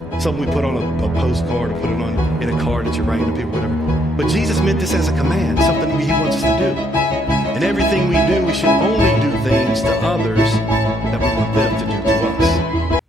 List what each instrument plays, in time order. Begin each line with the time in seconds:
Already playing: synth drone E2, grand piano B4
0.11 double bass section E1, cello section E2, analog synth bass E2, viola section E4, violin section B4 G#5
0.46 analog synth bass E2, viola section E4, grand piano G#4 E5, violin section B4 G#5, taiko
0.80 double bass section E1, cello section E2, analog synth bass E3, viola section E4, violin section B4 G#5
0.98 taiko
1.14 analog synth bass E2, viola section E4, violin section B4 G#5
1.32 taiko
1.48 double bass section E1, cello section E2, analog synth bass E3, viola section E4, violin section B4 G#5
1.82 analog synth bass E3, viola section E4, violin section B4 G#5, taiko
2.17 synth drone D#2, double bass section D#2, cello section D#2, analog synth bass D#3, viola section F#4, violin section B4 G#5, taiko
2.51 analog synth bass D#3, viola section F#4, violin section B4 G#5
2.69 taiko
2.85 cello section D#2, double bass section D#2, analog synth bass D#4, viola section F#4, violin section B4 G#5
3.03 taiko
3.19 analog synth bass D#4, viola section F#4, violin section B4 G#5
3.53 cello section D#2, double bass section D#2, analog synth bass D#3, viola section F#4, violin section B4 G#5
3.87 analog synth bass D#3, viola section F#4, violin section B4 G#5, taiko
4.21 cello section D#2, double bass section D#2, analog synth bass D#4, viola section F#4, violin section B4 G#5
4.39 taiko
4.55 analog synth bass D#3, viola section F#4, violin section B4 G#5
4.73 taiko high
4.88 cello section D#2, double bass section D#2, analog synth bass D#4, viola section F#4, violin section B4 G#5, taiko high
5.07 taiko mid
5.23 analog synth bass D#4, viola section F#4, violin section B4 G#5, taiko high
5.41 taiko low
5.56 cello section C#2, double bass section C#2, synth drone C#2, analog synth bass C#3, viola section E4, grand piano E4 E5, violin section E5 G#5, taiko
5.73 cello section C#2, viola section E4, violin section C#5 D#5
5.90 double bass section C#2, cello section C#2, analog synth bass C#3, viola section E4, violin section D#5 E5
6.07 cello section C#2, viola section E4, violin section E5 G#5, taiko
6.25 cello section C#2, double bass section C#2, analog synth bass C#4, viola section E4, violin section C#5 D#5
6.41 cello section C#2, viola section E4, violin section E5 G#5, taiko
6.59 double bass section C#2, cello section C#2, analog synth bass C#4, viola section E4, violin section C#5 D#5
6.76 cello section C#2, viola section E4, violin section D#5 E5
6.93 cello section C#2, double bass section C#2, analog synth bass C#3, viola section E4, violin section E5 G#5, grand piano G#5
7.11 cello section C#2, viola section E4, violin section C#5 D#5
7.28 double bass section C#2, cello section C#2, analog synth bass C#3, viola section E4, violin section E5 G#5, taiko
7.44 cello section C#2, viola section E4, violin section C#5 D#5
7.62 cello section C#2, double bass section C#2, analog synth bass C#4, viola section E4, violin section D#5 E5
7.79 cello section C#2, viola section E4, violin section E5 G#5, taiko
7.96 cello section C#2, double bass section C#2, analog synth bass C#3, viola section E4, violin section C#5 D#5
8.13 cello section C#2, viola section E4, violin section E5 G#5, taiko
8.30 cello section C#2, double bass section C#2, analog synth bass C#4, viola section E4, violin section C#5 D#5
8.47 cello section C#2, viola section E4, violin section D#5 E5
8.64 double bass section C#2, cello section C#2, analog synth bass C#4, viola section E4, violin section E5 G#5, grand piano B5, taiko
8.81 cello section C#2, viola section E4, violin section C#5 D#5
8.98 double bass section A1, synth drone A1, cello section A2, analog synth bass A2, viola section E4, violin section C#5 A5, taiko
9.15 cello section A2, violin section E4 C#5, viola section E4
9.32 double bass section A1, analog synth bass A2, cello section A2, viola section E4, violin section A4 E5
9.49 cello section A2, viola section E4, violin section C#5 A5, taiko
9.66 double bass section A1, cello section A2, analog synth bass A3, violin section E4 C#5, viola section E4
9.83 cello section A2, viola section E4, violin section C#5 A5, taiko
10.01 double bass section A1, cello section A2, analog synth bass A3, violin section E4 C#5, viola section E4
10.18 cello section A2, viola section E4, violin section A4 E5
10.35 double bass section A1, cello section A2, analog synth bass A2, viola section E4, violin section C#5 A5
10.51 cello section A2, violin section E4 C#5, viola section E4
10.68 double bass section A1, analog synth bass A2, cello section A2, viola section E4, violin section C#5 A5, grand piano G#5, taiko
10.86 cello section A2, violin section E4 C#5, viola section E4
11.02 double bass section A1, cello section A2, analog synth bass A3, viola section E4, violin section A4 E5
11.19 cello section A2, viola section E4, violin section C#5 A5, taiko
11.36 double bass section A1, analog synth bass A2, cello section A2, violin section E4 C#5, viola section E4
11.52 cello section A2, viola section E4, violin section C#5, taiko
11.57 violin section A5
11.70 double bass section A1, cello section A2, analog synth bass A3, viola section E4, violin section E4 C#5
11.87 cello section A2, viola section E4, violin section A4 E5
12.04 double bass section A1, cello section A2, analog synth bass A3, viola section E4, violin section C#5 A5, taiko
12.22 cello section A2, violin section E4 C#5, viola section E4
12.39 double bass section E1, synth drone E2, cello section E2, analog synth bass E2, viola section E4, violin section B4 G#5 B5 C6, taiko
12.56 cello section E2, viola section E4, violin section E4 B4
12.73 double bass section E1, cello section E2, analog synth bass E2, viola section E4, violin section G#4 E5
12.90 cello section E2, viola section E4, violin section B4 G#5, taiko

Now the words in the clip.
Something we put on a, a postcard or put it on in a card that you're writing to people, whatever. But Jesus meant this as a command, something we, he wants us to do. And everything we do, we should only do things to others that we want them to do to us.